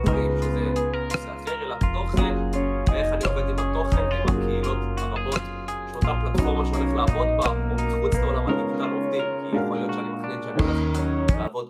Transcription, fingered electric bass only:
0.07 1.78 C#2 loud
1.82 2.13 F1 medium
2.18 2.84 F#1 medium
2.88 3.19 F1 medium
3.24 3.89 F#1 medium
3.93 4.24 F1 medium
4.29 6.00 F#1 medium
6.03 6.34 A#1 medium
6.39 7.05 B1 medium
7.09 7.40 A#1 medium
7.45 8.10 B1 medium
8.13 8.45 B1 medium
10.60 11.29 D#2 loud
11.29 11.48 F2 loud

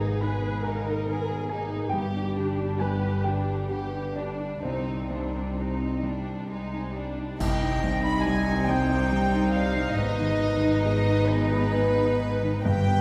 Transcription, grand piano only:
0.00 1.88 G#2 medium
0.00 0.13 D#3 soft
0.00 0.42 B3 soft
0.00 0.17 G#5 medium
0.21 0.56 D#4 soft
0.21 0.61 B5 medium
0.42 0.77 B3 soft
0.64 0.99 D#3 soft
0.64 1.45 A#5 medium
0.87 1.21 D#4 soft
1.09 1.42 D#3 soft
1.30 1.63 B3 soft
1.49 1.84 A#4 soft
1.49 1.89 G#5 medium
1.72 1.93 B3 soft
1.89 4.61 G2 soft
1.89 2.74 G5 medium
2.15 2.49 D4 soft
2.38 2.72 D3 soft
2.59 2.94 D4 soft
2.79 3.16 G3 soft
2.79 3.21 G#5 medium
3.03 3.39 D4 soft
3.24 3.62 D3 soft
3.24 4.13 G5 medium
3.48 3.85 G4 soft
3.71 4.08 D3 soft
3.93 4.31 D4 soft
4.16 4.55 B4 soft
4.16 4.60 D5 medium
4.40 4.64 D4 soft
4.63 7.37 C2 soft
4.63 5.99 C5 medium
4.88 5.25 D#4 soft
5.10 5.48 G2 soft
5.34 5.71 D#4 soft
5.57 5.94 G4 soft
5.80 6.17 D#4 soft
6.03 6.40 G2 soft
6.26 6.63 G4 soft
6.72 7.09 D#4 soft
6.94 7.31 D5 soft
7.18 7.40 D#4 soft
7.40 9.94 C2 medium
7.61 7.96 D#4 soft
7.84 8.18 G2 soft
8.04 8.39 D#4 soft
8.26 8.60 G3 soft
8.47 8.81 D#4 soft
8.69 9.03 G2 soft
8.90 9.25 G4 soft
9.12 9.46 G2 soft
9.34 9.68 D#4 soft
9.56 9.90 D5 medium
9.77 9.98 D#4 medium
9.98 12.61 G#2 medium
10.19 10.54 D#4 soft
10.41 10.76 D#3 soft
10.63 10.98 D#4 soft
10.86 11.20 G#4 soft
11.07 11.41 D#4 soft
11.28 11.64 D#3 soft
11.51 11.87 G#4 medium
11.73 12.10 D#3 medium
11.96 12.33 D#4 soft
12.20 12.56 B4 medium
12.43 12.65 D#4 medium
12.66 13.00 G2 medium
12.88 13.00 B3 medium

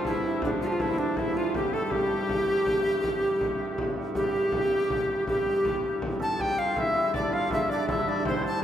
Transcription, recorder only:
0.07 0.41 E4 loud
0.44 0.50 D4 medium
0.62 0.68 F4 medium
0.67 0.74 G4 medium
0.72 0.83 F4 medium
0.82 1.00 E4 loud
0.98 1.20 D4 medium
1.19 1.38 E4 medium
1.37 1.55 F4 medium
1.56 1.73 G4 medium
1.75 1.85 A4 medium
1.86 1.93 A4 medium
1.91 3.91 G4 loud
4.16 5.24 G4 loud
5.28 5.99 G4 loud
6.22 6.43 A5 medium
6.41 6.60 G5 loud
6.58 6.80 F5 loud
6.78 7.15 E5 loud
7.15 7.35 D5 loud
7.33 7.52 F5 medium
7.53 7.69 E5 loud
7.71 7.88 D5 loud
7.90 8.10 E5 loud
8.09 8.26 D5 medium
8.28 8.44 C5 medium
8.47 8.63 A5 loud

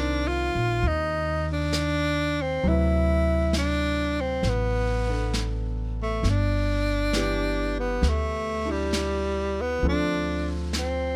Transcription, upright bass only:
0.00 0.50 C2 medium
0.55 0.81 A#1 medium
0.83 2.60 D#2 medium
2.63 4.40 D2 medium
4.43 6.19 A1 medium
6.23 7.98 G1 medium
8.02 9.78 D2 medium
9.82 11.16 D2 medium

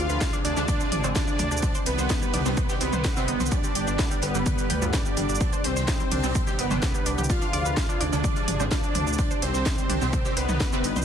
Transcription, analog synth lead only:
0.00 0.36 F4 loud
0.45 1.06 D4 loud
1.16 1.77 D4 loud
1.87 2.72 B3 loud
2.81 3.53 B3 loud
3.52 4.24 D4 loud
4.23 4.95 B3 loud
4.94 5.66 D4 loud
5.64 6.50 C4 loud
6.59 7.21 B3 loud
7.30 8.02 F4 loud
8.01 8.62 D4 loud
8.72 9.44 D4 loud
9.42 10.38 C4 loud
10.37 10.99 B3 loud

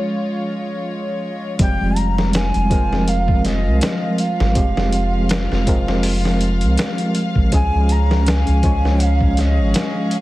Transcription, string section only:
0.00 1.55 G#3 medium
0.00 1.55 F4 medium
0.00 1.55 C#5 medium
1.60 7.49 F3 medium
1.60 4.53 F4 medium
1.60 10.22 F5 medium
4.56 7.49 F4 medium
7.52 10.22 C#4 medium
7.52 10.22 G#4 medium

